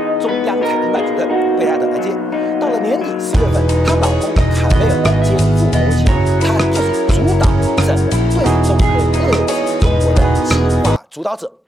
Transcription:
Already playing: clean electric guitar E3 B3 D#4 G#4 D#5
0.27 clean electric guitar B3 B4
0.61 clean electric guitar B2 D#4 A#4
0.95 clean electric guitar A#3 G#4
1.30 clean electric guitar D#4 F#4
1.64 clean electric guitar A#3
1.99 clean electric guitar F#3
2.32 clean electric guitar D#4
2.67 clean electric guitar A#3
3.01 clean electric guitar F#3
3.33 picked electric bass E1, clean electric guitar E3 G#4 B4, tine electric piano D#4 F#4 G#4 B4, ambient pad B4 G#5 D#6, kick, ride, shaker
3.54 shaker
3.69 clean electric guitar D#4, ride, shaker
3.88 cross-stick, shaker
4.02 clean electric guitar G#4 C#5, ride, shaker
4.21 shaker
4.36 picked electric bass E1, clean electric guitar D#4 D#5, kick, cross-stick, ride, shaker
4.55 shaker
4.70 tine electric piano D#3 F#4 G#4 B4, clean electric guitar B3 D#5, kick, ride, shaker
4.90 shaker
5.05 picked electric bass G#1, clean electric guitar G#4 E5, cross-stick, ride, shaker
5.13 clean electric guitar D#5
5.22 clean electric guitar E5, shaker
5.39 picked electric bass G#1, ride, shaker
5.58 shaker
5.73 picked electric bass E1, clean electric guitar B3 D#5, ride, shaker
5.91 shaker
6.06 picked electric bass F#1, clean electric guitar F#3 C#5, tine electric piano C#4 E4 G#4 A#5, ambient pad C#5 F#5 A#5, kick, ride, shaker
6.26 shaker
6.41 clean electric guitar E4 B4, ride, shaker
6.59 cross-stick, shaker
6.75 clean electric guitar A#4, ride, shaker
6.94 shaker
7.09 picked electric bass F#1, clean electric guitar E4, kick, cross-stick, ride, shaker
7.28 shaker
7.42 tine electric piano C#4 E4 G#4 A#4, clean electric guitar C#4, kick, ride, shaker
7.62 shaker
7.77 picked electric bass F#1, clean electric guitar A#4, cross-stick, ride, shaker
7.97 shaker
8.11 picked electric bass A#1, clean electric guitar E4, ride, shaker
8.31 shaker
8.44 picked electric bass E1, clean electric guitar E3, tine electric piano B3 D#4 F#4 G#4, ambient pad G#4 D#5 G#5 D#6, ride, shaker
8.64 shaker
8.79 clean electric guitar E3 G#4, kick, ride, shaker
8.99 shaker
9.14 clean electric guitar D#4, ride, shaker
9.33 cross-stick, shaker
9.48 clean electric guitar G#4 C#5, ride, shaker
9.67 shaker
9.82 picked electric bass E1, clean electric guitar D#4 B4, kick, cross-stick, ride, shaker
10.01 shaker
10.15 tine electric piano B3 D#4 F#4 A#4, clean electric guitar B3 G#4, kick, ride, shaker
10.24 tine electric piano B4
10.35 shaker
10.50 picked electric bass E1, clean electric guitar G#4, cross-stick, ride, shaker
10.70 shaker
10.85 picked electric bass G#1, clean electric guitar D#4 B4, ride, shaker

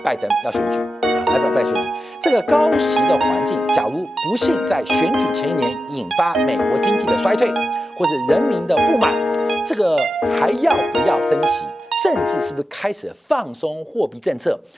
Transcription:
0.30 synth pluck G#5
0.54 grand piano A#3 D#4 F4
1.03 grand piano A#3 D#4 F#4, synth pluck F#5
1.27 grand piano A#3 D#4 F#4, synth pluck A#5
1.75 synth pluck G#5
2.24 synth pluck F#5
2.48 grand piano A#3 D#4 G#4
2.72 grand piano C4 D#4 G#4
2.96 synth pluck G#5
3.20 grand piano C4 D#4 G#4, synth pluck A#5
3.69 synth pluck G#5
4.17 synth pluck A#5
4.41 grand piano C4 D#4 A#4
4.90 grand piano C4 D#4 G#4, synth pluck G#5
5.14 grand piano C4 D#4 G#4, synth pluck C6
5.62 synth pluck A#5
6.11 synth pluck G#5
6.35 grand piano C4 D#4 G#4, synth pluck D#5
6.59 grand piano A#3 D#4 G#4
6.83 synth pluck G#5
7.07 grand piano A#3 D#4 A#4, synth pluck A#5
7.56 synth pluck G#5
8.04 synth pluck A#5
8.28 grand piano A#3 D#4 G#4
8.77 grand piano A#3 D#4 G#4, synth pluck G#5
9.01 grand piano A#3 D#4 G#4, synth pluck A#5
9.50 synth pluck G#5
9.98 synth pluck F5
10.22 grand piano A#3 D#4 G#4
10.70 grand piano D#4 F4 G#4, synth pluck G#5
10.95 grand piano D#4 F4 A#4, synth pluck A#5
11.43 synth pluck G#5
11.92 synth pluck A#5
12.15 grand piano D#4 F4 G#4

